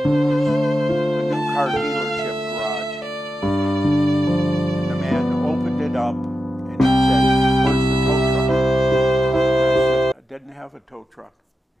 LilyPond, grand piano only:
\new Staff \with { instrumentName = "Grand piano" } { \time 4/4 \key c \major \tempo 4 = 71 d8 a8 f'4 a'2 | g,8 d8 f4 b2 | <c, c>8 g8 e'8 g'8 e'8 g'8 e'8 g'8 | }